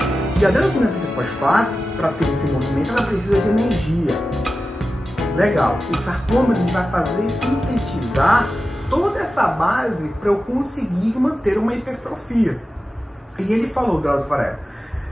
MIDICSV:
0, 0, Header, 1, 7, 480
1, 0, Start_track
1, 0, Tempo, 740741
1, 1440, Time_signature, 4, 2, 24, 8
1, 9407, End_track
2, 0, Start_track
2, 0, Title_t, "String machine"
2, 0, Program_c, 0, 50
2, 0, Note_on_c, 0, 78, 75
2, 3, Note_on_c, 0, 82, 70
2, 6, Note_on_c, 0, 72, 71
2, 7, Note_on_c, 0, 86, 77
2, 460, Note_off_c, 0, 78, 0
2, 477, Note_off_c, 0, 82, 0
2, 478, Note_off_c, 0, 72, 0
2, 479, Note_off_c, 0, 86, 0
2, 483, Note_on_c, 0, 73, 70
2, 484, Note_on_c, 0, 88, 82
2, 487, Note_on_c, 0, 76, 80
2, 487, Note_on_c, 0, 80, 73
2, 957, Note_off_c, 0, 73, 0
2, 959, Note_off_c, 0, 80, 0
2, 964, Note_on_c, 0, 78, 65
2, 965, Note_on_c, 0, 68, 73
2, 1432, Note_off_c, 0, 88, 0
2, 1434, Note_off_c, 0, 76, 0
2, 1437, Note_off_c, 0, 78, 0
2, 1438, Note_off_c, 0, 68, 0
2, 9407, End_track
3, 0, Start_track
3, 0, Title_t, "Grand piano"
3, 0, Program_c, 1, 0
3, 0, Control_c, 1, 64, 127
3, 0, Note_on_c, 1, 52, 57
3, 0, Note_on_c, 1, 66, 82
3, 0, Note_on_c, 1, 76, 109
3, 3, Note_on_c, 1, 58, 47
3, 7, Note_on_c, 1, 62, 59
3, 10, Control_c, 1, 64, 0
3, 130, Control_c, 1, 64, 127
3, 455, Note_off_c, 1, 52, 0
3, 457, Note_off_c, 1, 58, 0
3, 460, Note_off_c, 1, 62, 0
3, 481, Note_on_c, 1, 56, 49
3, 481, Note_on_c, 1, 57, 44
3, 483, Note_on_c, 1, 61, 48
3, 486, Note_on_c, 1, 64, 53
3, 489, Control_c, 1, 64, 0
3, 591, Control_c, 1, 64, 127
3, 821, Note_off_c, 1, 56, 0
3, 822, Note_off_c, 1, 57, 0
3, 823, Note_off_c, 1, 61, 0
3, 824, Note_off_c, 1, 64, 0
3, 933, Note_off_c, 1, 76, 0
3, 940, Note_off_c, 1, 66, 0
3, 964, Note_on_c, 1, 56, 55
3, 966, Note_on_c, 1, 57, 49
3, 968, Control_c, 1, 64, 0
3, 972, Note_on_c, 1, 64, 59
3, 1064, Control_c, 1, 64, 127
3, 1418, Note_off_c, 1, 56, 0
3, 1419, Note_off_c, 1, 57, 0
3, 1422, Note_off_c, 1, 64, 0
3, 1436, Note_on_c, 1, 57, 99
3, 1444, Note_on_c, 1, 61, 85
3, 1448, Control_c, 1, 64, 0
3, 1450, Note_on_c, 1, 64, 84
3, 1457, Note_on_c, 1, 68, 104
3, 1545, Control_c, 1, 64, 127
3, 1918, Note_off_c, 1, 57, 0
3, 1922, Note_off_c, 1, 61, 0
3, 1925, Note_off_c, 1, 64, 0
3, 1928, Note_off_c, 1, 68, 0
3, 1930, Control_c, 1, 64, 0
3, 2046, Control_c, 1, 64, 127
3, 2158, Note_on_c, 1, 60, 86
3, 2165, Note_on_c, 1, 62, 73
3, 2169, Note_on_c, 1, 65, 71
3, 2177, Note_on_c, 1, 67, 90
3, 2399, Note_off_c, 1, 60, 0
3, 2402, Note_off_c, 1, 62, 0
3, 2404, Note_off_c, 1, 65, 0
3, 2408, Note_off_c, 1, 67, 0
3, 2410, Control_c, 1, 64, 0
3, 2529, Control_c, 1, 64, 127
3, 2641, Note_on_c, 1, 59, 76
3, 2645, Note_on_c, 1, 60, 56
3, 2651, Note_on_c, 1, 64, 70
3, 2660, Note_on_c, 1, 66, 80
3, 2688, Note_on_c, 1, 61, 69
3, 2695, Note_off_c, 1, 60, 0
3, 3257, Note_off_c, 1, 59, 0
3, 3262, Note_off_c, 1, 64, 0
3, 3267, Note_off_c, 1, 66, 0
3, 3280, Note_off_c, 1, 61, 0
3, 3354, Note_on_c, 1, 59, 94
3, 3361, Note_on_c, 1, 63, 82
3, 3367, Note_on_c, 1, 64, 85
3, 3369, Control_c, 1, 64, 0
3, 3374, Note_on_c, 1, 68, 107
3, 3462, Control_c, 1, 64, 127
3, 3837, Note_off_c, 1, 59, 0
3, 3840, Note_off_c, 1, 63, 0
3, 3843, Note_off_c, 1, 64, 0
3, 3847, Note_off_c, 1, 68, 0
3, 3849, Control_c, 1, 64, 0
3, 3962, Control_c, 1, 64, 127
3, 4078, Note_on_c, 1, 58, 74
3, 4084, Note_on_c, 1, 62, 70
3, 4087, Note_on_c, 1, 81, 65
3, 4090, Note_on_c, 1, 64, 64
3, 4096, Note_on_c, 1, 67, 82
3, 4222, Note_off_c, 1, 81, 0
3, 4239, Note_on_c, 1, 79, 54
3, 4319, Note_off_c, 1, 58, 0
3, 4319, Note_off_c, 1, 79, 0
3, 4322, Note_off_c, 1, 62, 0
3, 4325, Note_off_c, 1, 64, 0
3, 4326, Note_on_c, 1, 80, 55
3, 4328, Note_off_c, 1, 67, 0
3, 4329, Control_c, 1, 64, 0
3, 4427, Control_c, 1, 64, 127
3, 4461, Note_off_c, 1, 80, 0
3, 4477, Note_on_c, 1, 78, 51
3, 4558, Note_off_c, 1, 78, 0
3, 4563, Note_on_c, 1, 57, 69
3, 4568, Note_on_c, 1, 61, 60
3, 4574, Note_on_c, 1, 76, 55
3, 4577, Note_on_c, 1, 64, 64
3, 4583, Note_on_c, 1, 68, 71
3, 4791, Note_off_c, 1, 76, 0
3, 4800, Note_on_c, 1, 58, 78
3, 4801, Note_off_c, 1, 57, 0
3, 4804, Note_off_c, 1, 61, 0
3, 4806, Note_on_c, 1, 62, 66
3, 4808, Note_off_c, 1, 64, 0
3, 4808, Control_c, 1, 64, 0
3, 4810, Note_on_c, 1, 77, 60
3, 4812, Note_off_c, 1, 68, 0
3, 4813, Note_on_c, 1, 65, 69
3, 4819, Note_on_c, 1, 69, 83
3, 4924, Control_c, 1, 64, 127
3, 5214, Note_off_c, 1, 58, 0
3, 5217, Note_off_c, 1, 62, 0
3, 5221, Note_off_c, 1, 65, 0
3, 5223, Note_off_c, 1, 69, 0
3, 5254, Note_on_c, 1, 57, 61
3, 5259, Note_off_c, 1, 77, 0
3, 5278, Note_on_c, 1, 61, 53
3, 5287, Control_c, 1, 64, 0
3, 5304, Note_on_c, 1, 64, 54
3, 5330, Note_on_c, 1, 68, 68
3, 5401, Control_c, 1, 64, 127
3, 8133, Note_off_c, 1, 57, 0
3, 8145, Note_off_c, 1, 61, 0
3, 8158, Note_off_c, 1, 64, 0
3, 8171, Note_off_c, 1, 68, 0
3, 8827, Control_c, 1, 64, 0
3, 9407, End_track
4, 0, Start_track
4, 0, Title_t, "Clean electric guitar"
4, 0, Program_c, 2, 27
4, 13, Note_on_c, 2, 52, 78
4, 16, Note_on_c, 2, 58, 85
4, 16, Note_on_c, 2, 62, 87
4, 20, Note_on_c, 2, 67, 92
4, 163, Note_off_c, 2, 52, 0
4, 164, Note_off_c, 2, 58, 0
4, 164, Note_off_c, 2, 62, 0
4, 166, Note_off_c, 2, 67, 0
4, 9407, End_track
5, 0, Start_track
5, 0, Title_t, "Fingered electric bass"
5, 0, Program_c, 3, 33
5, 10, Note_on_c, 3, 36, 89
5, 201, Note_off_c, 3, 36, 0
5, 235, Note_on_c, 3, 38, 86
5, 358, Note_off_c, 3, 38, 0
5, 398, Note_on_c, 3, 48, 90
5, 468, Note_off_c, 3, 48, 0
5, 1446, Note_on_c, 3, 30, 93
5, 1834, Note_off_c, 3, 30, 0
5, 1930, Note_on_c, 3, 34, 80
5, 2121, Note_off_c, 3, 34, 0
5, 2157, Note_on_c, 3, 34, 80
5, 2279, Note_off_c, 3, 34, 0
5, 2317, Note_on_c, 3, 46, 82
5, 2388, Note_off_c, 3, 46, 0
5, 2408, Note_on_c, 3, 33, 94
5, 2600, Note_off_c, 3, 33, 0
5, 2795, Note_on_c, 3, 37, 74
5, 2866, Note_off_c, 3, 37, 0
5, 3119, Note_on_c, 3, 35, 74
5, 3315, Note_off_c, 3, 35, 0
5, 3363, Note_on_c, 3, 37, 84
5, 3752, Note_off_c, 3, 37, 0
5, 3847, Note_on_c, 3, 36, 84
5, 4039, Note_off_c, 3, 36, 0
5, 4076, Note_on_c, 3, 36, 76
5, 4199, Note_off_c, 3, 36, 0
5, 4233, Note_on_c, 3, 48, 76
5, 4305, Note_off_c, 3, 48, 0
5, 4323, Note_on_c, 3, 35, 79
5, 4517, Note_off_c, 3, 35, 0
5, 4716, Note_on_c, 3, 32, 62
5, 4787, Note_off_c, 3, 32, 0
5, 4806, Note_on_c, 3, 31, 73
5, 4924, Note_off_c, 3, 31, 0
5, 4945, Note_on_c, 3, 33, 76
5, 5021, Note_off_c, 3, 33, 0
5, 5039, Note_on_c, 3, 28, 60
5, 5234, Note_off_c, 3, 28, 0
5, 5282, Note_on_c, 3, 30, 71
5, 8147, Note_off_c, 3, 30, 0
5, 9407, End_track
6, 0, Start_track
6, 0, Title_t, "Muted fingered electric bass strokes"
6, 2647, Note_on_c, 9, 29, 38
6, 2712, Note_off_c, 9, 29, 0
6, 4567, Note_on_c, 9, 29, 40
6, 4631, Note_off_c, 9, 29, 0
6, 9407, End_track
7, 0, Start_track
7, 0, Title_t, "Drums"
7, 1, Note_on_c, 9, 26, 67
7, 1, Note_on_c, 9, 82, 66
7, 2, Note_on_c, 9, 42, 56
7, 6, Note_on_c, 9, 37, 104
7, 66, Note_off_c, 9, 26, 0
7, 66, Note_off_c, 9, 82, 0
7, 67, Note_off_c, 9, 42, 0
7, 71, Note_off_c, 9, 37, 0
7, 143, Note_on_c, 9, 82, 46
7, 207, Note_off_c, 9, 82, 0
7, 233, Note_on_c, 9, 36, 90
7, 238, Note_on_c, 9, 82, 43
7, 252, Note_on_c, 9, 37, 33
7, 252, Note_on_c, 9, 42, 56
7, 298, Note_off_c, 9, 36, 0
7, 302, Note_off_c, 9, 82, 0
7, 316, Note_off_c, 9, 42, 0
7, 317, Note_off_c, 9, 37, 0
7, 391, Note_on_c, 9, 82, 38
7, 403, Note_on_c, 9, 42, 44
7, 455, Note_off_c, 9, 82, 0
7, 468, Note_off_c, 9, 42, 0
7, 1442, Note_on_c, 9, 36, 107
7, 1453, Note_on_c, 9, 42, 74
7, 1507, Note_off_c, 9, 36, 0
7, 1518, Note_off_c, 9, 42, 0
7, 1598, Note_on_c, 9, 42, 31
7, 1663, Note_off_c, 9, 42, 0
7, 1693, Note_on_c, 9, 42, 56
7, 1758, Note_off_c, 9, 42, 0
7, 1842, Note_on_c, 9, 42, 52
7, 1907, Note_off_c, 9, 42, 0
7, 1924, Note_on_c, 9, 42, 55
7, 1928, Note_on_c, 9, 37, 96
7, 1988, Note_off_c, 9, 42, 0
7, 1993, Note_off_c, 9, 37, 0
7, 2153, Note_on_c, 9, 36, 84
7, 2168, Note_on_c, 9, 42, 53
7, 2218, Note_off_c, 9, 36, 0
7, 2233, Note_off_c, 9, 42, 0
7, 2319, Note_on_c, 9, 42, 43
7, 2383, Note_off_c, 9, 42, 0
7, 2403, Note_on_c, 9, 42, 77
7, 2468, Note_off_c, 9, 42, 0
7, 2648, Note_on_c, 9, 42, 54
7, 2713, Note_off_c, 9, 42, 0
7, 2801, Note_on_c, 9, 42, 42
7, 2866, Note_off_c, 9, 42, 0
7, 2883, Note_on_c, 9, 42, 78
7, 2893, Note_on_c, 9, 37, 94
7, 2948, Note_off_c, 9, 42, 0
7, 2958, Note_off_c, 9, 37, 0
7, 3116, Note_on_c, 9, 36, 75
7, 3119, Note_on_c, 9, 42, 48
7, 3181, Note_off_c, 9, 36, 0
7, 3184, Note_off_c, 9, 42, 0
7, 3277, Note_on_c, 9, 42, 39
7, 3341, Note_off_c, 9, 42, 0
7, 3359, Note_on_c, 9, 36, 107
7, 3365, Note_on_c, 9, 42, 69
7, 3423, Note_off_c, 9, 36, 0
7, 3429, Note_off_c, 9, 42, 0
7, 3612, Note_on_c, 9, 42, 54
7, 3677, Note_off_c, 9, 42, 0
7, 3761, Note_on_c, 9, 42, 49
7, 3826, Note_off_c, 9, 42, 0
7, 3842, Note_on_c, 9, 42, 49
7, 3846, Note_on_c, 9, 37, 91
7, 3907, Note_off_c, 9, 42, 0
7, 3911, Note_off_c, 9, 37, 0
7, 4074, Note_on_c, 9, 36, 77
7, 4092, Note_on_c, 9, 37, 28
7, 4092, Note_on_c, 9, 42, 53
7, 4139, Note_off_c, 9, 36, 0
7, 4156, Note_off_c, 9, 42, 0
7, 4157, Note_off_c, 9, 37, 0
7, 4242, Note_on_c, 9, 42, 43
7, 4306, Note_off_c, 9, 42, 0
7, 4326, Note_on_c, 9, 42, 70
7, 4391, Note_off_c, 9, 42, 0
7, 4571, Note_on_c, 9, 42, 50
7, 4636, Note_off_c, 9, 42, 0
7, 4722, Note_on_c, 9, 42, 43
7, 4787, Note_off_c, 9, 42, 0
7, 4803, Note_on_c, 9, 42, 70
7, 4812, Note_on_c, 9, 37, 89
7, 4867, Note_off_c, 9, 42, 0
7, 4877, Note_off_c, 9, 37, 0
7, 4945, Note_on_c, 9, 36, 76
7, 5010, Note_off_c, 9, 36, 0
7, 5036, Note_on_c, 9, 36, 64
7, 5043, Note_on_c, 9, 42, 50
7, 5101, Note_off_c, 9, 36, 0
7, 5108, Note_off_c, 9, 42, 0
7, 5196, Note_on_c, 9, 42, 38
7, 5261, Note_off_c, 9, 42, 0
7, 5280, Note_on_c, 9, 36, 81
7, 5285, Note_on_c, 9, 51, 67
7, 5345, Note_off_c, 9, 36, 0
7, 5350, Note_off_c, 9, 51, 0
7, 9407, End_track
0, 0, End_of_file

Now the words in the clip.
E a adenosina trifosfato, para ter esse movimento, ela precisa de energia. Legal. O sarcômero ele vai fazer sintetizar toda essa base para eu conseguir manter uma hipertrofia. E ele falou, Drauzio Varela,